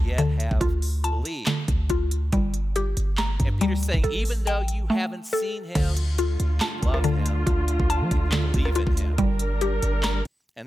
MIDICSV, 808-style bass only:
0, 0, Header, 1, 2, 480
1, 0, Start_track
1, 0, Key_signature, -1, "minor"
1, 0, Tempo, 428571
1, 684, Time_signature, 4, 2, 24, 8
1, 11502, End_track
2, 0, Start_track
2, 0, Title_t, "808-style bass"
2, 0, Program_c, 0, 38
2, 0, Note_on_c, 0, 38, 110
2, 547, Note_off_c, 0, 38, 0
2, 572, Note_on_c, 0, 38, 101
2, 677, Note_off_c, 0, 38, 0
2, 684, Note_on_c, 0, 38, 108
2, 1375, Note_off_c, 0, 38, 0
2, 1884, Note_on_c, 0, 38, 110
2, 2114, Note_off_c, 0, 38, 0
2, 2124, Note_on_c, 0, 38, 109
2, 2585, Note_off_c, 0, 38, 0
2, 2604, Note_on_c, 0, 31, 110
2, 3295, Note_off_c, 0, 31, 0
2, 3325, Note_on_c, 0, 31, 107
2, 3785, Note_off_c, 0, 31, 0
2, 3805, Note_on_c, 0, 43, 108
2, 4047, Note_on_c, 0, 38, 102
2, 4064, Note_off_c, 0, 43, 0
2, 4394, Note_off_c, 0, 38, 0
2, 4412, Note_on_c, 0, 31, 102
2, 4520, Note_off_c, 0, 31, 0
2, 4525, Note_on_c, 0, 33, 108
2, 5484, Note_off_c, 0, 33, 0
2, 6443, Note_on_c, 0, 38, 110
2, 7135, Note_off_c, 0, 38, 0
2, 7164, Note_on_c, 0, 38, 106
2, 7394, Note_off_c, 0, 38, 0
2, 7644, Note_on_c, 0, 38, 111
2, 8335, Note_off_c, 0, 38, 0
2, 8365, Note_on_c, 0, 38, 112
2, 8717, Note_off_c, 0, 38, 0
2, 8732, Note_on_c, 0, 38, 107
2, 8972, Note_on_c, 0, 53, 105
2, 8989, Note_off_c, 0, 38, 0
2, 9079, Note_off_c, 0, 53, 0
2, 9085, Note_on_c, 0, 38, 108
2, 9545, Note_off_c, 0, 38, 0
2, 9565, Note_on_c, 0, 38, 105
2, 9917, Note_off_c, 0, 38, 0
2, 9931, Note_on_c, 0, 38, 103
2, 10270, Note_off_c, 0, 38, 0
2, 10284, Note_on_c, 0, 31, 112
2, 10975, Note_off_c, 0, 31, 0
2, 11004, Note_on_c, 0, 31, 110
2, 11465, Note_off_c, 0, 31, 0
2, 11502, End_track
0, 0, End_of_file